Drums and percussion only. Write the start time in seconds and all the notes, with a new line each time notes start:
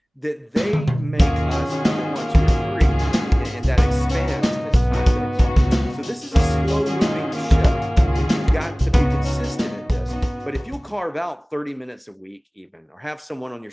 0.56 snare
0.73 high tom
0.88 mid tom
1.19 kick, closed hi-hat
1.36 closed hi-hat
1.51 closed hi-hat
1.69 closed hi-hat
1.85 snare, closed hi-hat
2.16 closed hi-hat
2.35 kick, closed hi-hat
2.48 kick, closed hi-hat
2.80 kick, closed hi-hat
2.99 snare, closed hi-hat
3.13 snare, closed hi-hat
3.31 kick, closed hi-hat
3.45 closed hi-hat
3.63 closed hi-hat
3.78 kick, closed hi-hat
3.94 closed hi-hat
4.09 closed hi-hat
4.28 closed hi-hat
4.43 snare, closed hi-hat
4.74 kick, closed hi-hat
4.93 closed hi-hat
5.06 kick, closed hi-hat
5.39 kick, closed hi-hat
5.56 kick, snare, closed hi-hat
5.71 snare, closed hi-hat
5.90 closed hi-hat
6.03 closed hi-hat
6.21 closed hi-hat
6.36 kick, closed hi-hat
6.67 closed hi-hat
6.86 closed hi-hat
7.01 snare, closed hi-hat
7.32 closed hi-hat
7.51 kick, closed hi-hat
7.64 kick, closed hi-hat
7.82 closed hi-hat
7.96 kick, closed hi-hat
8.15 closed hi-hat
8.29 snare, closed hi-hat
8.48 kick
8.61 closed hi-hat
8.79 closed hi-hat
8.94 kick, closed hi-hat
9.10 closed hi-hat
9.25 closed hi-hat
9.43 closed hi-hat
9.59 snare, closed hi-hat
9.90 kick, closed hi-hat
10.09 closed hi-hat
10.22 kick, closed hi-hat
10.40 closed hi-hat
10.55 kick, closed hi-hat
10.72 kick, snare, closed hi-hat
10.87 snare, closed hi-hat
11.06 closed hi-hat
11.19 closed hi-hat
11.37 closed hi-hat